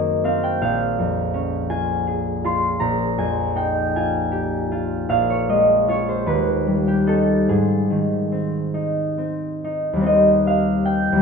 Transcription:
Already playing: F#2 D#3 A#3 C4 G#4 A#4 C5 D#5
0.24 C4 F5
0.44 G5
0.61 A#1 F5
0.99 F2
1.34 C#4
1.70 F4 G#5
2.07 G#4
2.44 F4 C6
2.80 A#1 A#5
3.18 F2 G#5
3.56 D#4 G5
3.96 F4 G#5
4.32 G4
4.72 F4
5.09 A#1 F5
5.30 C#5
5.49 G#3 D#5
5.87 C#4 F4 C#5
6.09 C5
6.26 D#2 B4
6.67 G3
6.88 G4
7.07 C#4 D#4 A4
7.49 G#2 G#4
7.90 D#3
8.32 C4
8.74 D#4
9.18 C4
9.64 D#4
9.93 D#2 G3
10.00 C4 D#4
10.06 D#5
10.47 F5
10.86 G5
11.12 D#2 G3
11.19 C4

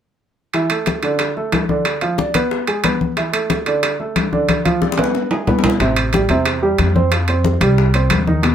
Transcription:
0.54 E3 E4, high bongo, high conga, high timbale
0.70 A3 A4, high conga, high timbale
0.86 high bongo, high conga, high timbale
1.03 D3 D4, high conga, high timbale
1.19 high bongo, high conga, high timbale
1.37 A3 A4, high conga
1.52 high bongo, low bongo, high conga, high timbale, low timbale
1.69 D3 D4, high conga
1.85 high bongo, high conga, high timbale
2.01 F3 F4, high bongo, high conga, high timbale
2.18 D4 D5, high bongo, high conga
2.34 B3 B4, high bongo, high conga, high timbale
2.51 high bongo, high conga
2.67 G#3 G#4, high bongo, high conga, high timbale
2.84 B3 B4, high bongo, low bongo, high conga, high timbale
3.01 high conga
3.17 E3 E4, high bongo, high conga, high timbale
3.33 A3 A4, high conga, high timbale
3.50 high bongo, high conga, high timbale
3.66 D3 D4, high conga, high timbale
3.83 high bongo, high conga, high timbale
4.00 A3 A4, high conga
4.16 high bongo, low bongo, high conga, high timbale
4.32 D3 D4, high conga
4.49 high bongo, high conga, high timbale
4.65 F3 F4, high bongo, high conga, high timbale
4.82 D4 D5, high bongo, high conga
4.92 high bongo
4.97 B3 B4, high conga, high timbale
5.04 low bongo
5.15 low bongo
5.31 G#3 G#4, low timbale
5.47 B3 B4, low bongo, low conga, low timbale
5.59 low bongo
5.64 low conga, low timbale
5.70 low bongo
5.80 A1 C3 C4, high bongo, high conga, high timbale
5.96 high conga, high timbale
6.13 G3 G4, high bongo, high conga, high timbale
6.29 E2 C3 C4, high conga, high timbale
6.46 high bongo, high conga, high timbale
6.62 G3 G4, high conga
6.79 F2, high bongo, low bongo, high conga, high timbale
6.96 C4 C5, high conga
7.12 F3 F4, high bongo, high conga, high timbale
7.28 C4 C5, high bongo, high conga, high timbale
7.44 high bongo, high conga
7.61 C2 G3 G4, high conga, high timbale
7.78 high bongo, high conga
7.94 C4 C5, high bongo, high conga, high timbale
8.10 D#2, high bongo, low bongo, high conga, high timbale
8.27 D#3 D#4, high conga
8.43 B2 B3, high bongo, high conga, high timbale

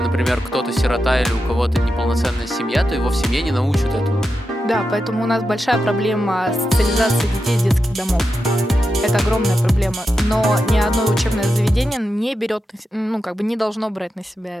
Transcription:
Already playing: F2 A#3 D4 F4 A#4
0.27 kick, snare, clap
0.52 A#3 D4 F4 G4
0.76 A#1 A#3 D4 F4 G4, kick
1.26 kick, snare, clap
1.39 A#1
1.51 D2
1.75 A#3 D4 F4 A#4, kick
2.25 kick, snare, clap
2.50 A#3 D4 F4 G4
2.75 A#1 A#3 C4 D#4 G4, kick
3.24 kick, snare, clap
3.38 A#1
3.49 G2
3.74 A#3 C4 D#4 G4, kick
4.23 kick, snare, clap
4.49 A#3 C4 D#4 G4
4.73 A#2 A3 C4 D#4 F4
5.72 A#2 A3 C4 D#4 G4
6.46 A#2 A3 C4 D#4 F4
6.71 A#1 A#3 D4 F4 G4 A#4, kick, closed hi-hat, crash, shaker
6.85 closed hi-hat, shaker
6.96 open hi-hat, shaker
7.10 A#2, closed hi-hat, shaker
7.21 kick, snare, clap, closed hi-hat, shaker
7.35 closed hi-hat, shaker
7.46 A#2, open hi-hat, shaker
7.59 closed hi-hat, shaker
7.71 kick, closed hi-hat, shaker
7.84 closed hi-hat, shaker
7.95 open hi-hat, shaker
8.09 A#1, closed hi-hat, shaker
8.20 kick, snare, clap, closed hi-hat, shaker
8.33 A#2, closed hi-hat, shaker
8.45 A#2 A#3 D4 F4 G4 A4, open hi-hat, shaker
8.58 closed hi-hat, shaker
8.70 A#1 A#3 D4 F4 G4 A#4, kick, closed hi-hat, shaker
8.83 closed hi-hat, shaker
8.95 open hi-hat, shaker
9.08 A#2, closed hi-hat, shaker
9.19 kick, snare, clap, closed hi-hat, shaker
9.33 closed hi-hat, shaker
9.44 A#2, open hi-hat, shaker
9.58 closed hi-hat, shaker
9.69 kick, closed hi-hat, shaker
9.82 closed hi-hat, shaker
9.94 open hi-hat, shaker
10.07 A#1, closed hi-hat, shaker
10.18 kick, snare, clap, closed hi-hat, shaker
10.32 A#2, closed hi-hat, shaker
10.43 A#2 A#3 D4 F4 G4 C5, open hi-hat, shaker
10.57 closed hi-hat, shaker
10.68 A#1 A#3 C4 D#4 G4 A#4, kick, closed hi-hat, shaker
10.82 closed hi-hat, shaker
10.93 open hi-hat, shaker
11.07 A#2, closed hi-hat, shaker
11.18 kick, snare, clap, closed hi-hat, shaker
11.31 closed hi-hat, shaker
11.43 A#2, open hi-hat, shaker
11.56 closed hi-hat, shaker
11.67 kick, closed hi-hat, shaker
11.81 closed hi-hat, shaker
11.92 open hi-hat, shaker

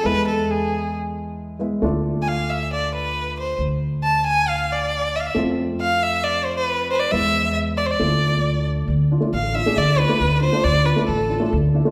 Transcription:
0.03 E2 G#3 B3 E4 B4
0.28 A4
0.44 A4
0.50 G#4
1.59 G#3 B3 E4
1.82 D2 A3 D4 F4
2.22 G#5
2.28 F5
2.50 E5
2.73 D5
2.95 B4
3.40 C5
3.58 D2
4.03 A5
4.26 G#5
4.48 F5
4.72 D5
5.16 E5
5.20 F5
5.26 E5
5.35 F2 A3 C4 F4
5.81 F5
6.03 E5
6.23 D5
6.45 C5
6.56 B4
6.91 B4 C5
6.96 C5
7.00 D5
7.11 E2 G#3 B3 E4 E5
7.77 D5
7.86 C5
7.91 D5
7.99 D2 A3 D4 F4
8.88 D2
9.11 D4 F4
9.20 A3 D4 F4
9.33 A1 F5
9.54 D4 F4 E5
9.66 A3 D4 G#4
9.76 D2 D5
9.98 D4 F4 B4
10.09 A3 D4 F4
10.20 D2
10.41 D4 F4 C5
10.53 A3 D4 F4
10.64 D2 D5
10.84 D4 F4 B4
10.96 A3 D4 F4
11.06 A1 A4
11.29 D4 F4
11.40 A3 D4 F4
11.53 D2
11.74 D4 E4
11.85 A3 D4 F4

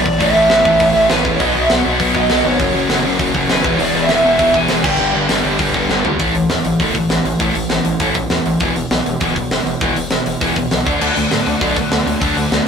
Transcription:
Already playing: D5
0.06 A1, kick
0.19 A1 A2 E3 A3 C#4 E4 E5, kick, open hi-hat
0.35 A1
0.50 A1, snare, open hi-hat
0.65 A1 A2 E3 A3, kick
0.80 A1, kick, open hi-hat
0.95 A1
1.09 A1 A2 E3 A3 B4, snare, open hi-hat
1.25 E1, kick
1.32 C#5
1.40 B1 B2 F#3 B3 D#5, kick, open hi-hat
1.55 B1 B2 F#3 B3
1.62 E5
1.69 B1 B2 F#3 B3 F#5, snare, open hi-hat
1.84 B1 B2 F#3 B3
1.93 F#5
2.00 B1 B2 F#3 B3, kick, open hi-hat
2.15 B1 B2 F#3 B3 D#5, kick
2.29 B1 B2 F#3 B3, snare, open hi-hat
2.44 G#1 B2 F#3 B3 C#5
2.59 F#1 F#2 C#3 F#3, kick, open hi-hat
2.73 F#1 F#2 C#3 F#3
2.89 F#1 F#2 C#3 F#3, snare, open hi-hat
3.04 F#1 F#2 C#3 F#3
3.18 F#1 F#2 C#3 F#3, kick, open hi-hat
3.34 F#1 F#2 C#3 F#3, kick
3.49 D#1 F#2 C#3 F#3 B4, snare, open hi-hat
3.63 E1 E2 B2 E3, kick
3.74 C#5
3.78 E1 E2 B2 E3 B3 E4 G#4, open hi-hat
3.82 D5
3.94 E1 E2 B2 E3
4.03 E5
4.08 E1 E2 B2 E3, snare, open hi-hat
4.12 E5
4.23 E1 E2 B2 E3
4.34 E5
4.39 E1 E2 B2 E3, kick, open hi-hat
4.53 E1 E2 B2 E3 G#5, kick
4.68 E1 E2 B2 E3, snare, open hi-hat
4.84 G1 G2 D3 G3 B3 D4 G4 G5, kick, crash
4.98 G1 G2 D3 G3
5.13 G1 G2 D3 G3
5.29 G1 G2 D3 G3, snare, open hi-hat
5.44 G1 G2 D3 G3
5.59 G1 G2 D3 G3, kick, open hi-hat
5.74 G1 G2 D3 G3, kick
5.89 G1 G2 D3 G3, snare
6.04 D2 G2 D3 G3, floor tom
6.19 A1 A2 E3 A3, kick, open hi-hat
6.34 A1 A2 E3, open hi-hat
6.49 E2 A2 E3, snare, open hi-hat
6.64 A1 A2 E3, open hi-hat
6.80 F#1 A2 E3 A3, kick, open hi-hat
6.94 A2 E3, kick, open hi-hat
7.09 A1 A2 E3, snare, open hi-hat
7.25 A1 A2 E3, open hi-hat
7.40 A1 A2 E3 A3, kick, open hi-hat
7.54 A1 A2 E3, open hi-hat
7.69 A1 A2 E3, snare, open hi-hat
7.84 A1 A2 E3, open hi-hat
8.00 A1 A2 E3 A3, kick, open hi-hat
8.14 A1 A2 E3, kick, open hi-hat
8.30 E2 A2 E3, snare, open hi-hat
8.46 A1 A2 E3, open hi-hat
8.60 E1 E2 B2 E3, kick, open hi-hat
8.75 E1 E2 B2, open hi-hat
8.91 B1 E2 B2, snare, open hi-hat
9.06 E1 E2 B2, open hi-hat
9.20 D1 E2 B2 E3, kick, open hi-hat
9.36 E2 B2, kick, open hi-hat
9.51 E1 E2 B2, snare, open hi-hat
9.66 E1 E2 B2, open hi-hat
9.80 E1 E2 B2 E3, kick, open hi-hat
9.96 E1 E2 B2, open hi-hat
10.11 E1 E2 B2, snare, open hi-hat
10.26 E1 E2 B2, open hi-hat
10.41 E1 E2 B2 E3, kick, open hi-hat
10.56 E1 E2 B2, kick, open hi-hat
10.71 B1 E2 B2, snare, open hi-hat
10.85 D2 D3 A3 D4, kick, open hi-hat
11.00 D2 D3 F#3 A3 D4, crash
11.15 D2 D3 A3, open hi-hat
11.31 A2 D3 A3, snare, open hi-hat
11.45 D2 D3 F#3 A3 D4, open hi-hat
11.60 B1 D3 A3 D4, kick, open hi-hat
11.76 D3 A3, kick, open hi-hat
11.91 D2 D3 A3, snare, open hi-hat
12.06 D2 D3 A3, open hi-hat
12.21 D2 D3 F#3 A3 D4, kick, open hi-hat
12.36 D2 D3 A3, open hi-hat
12.51 D2 D3 A3, snare, open hi-hat

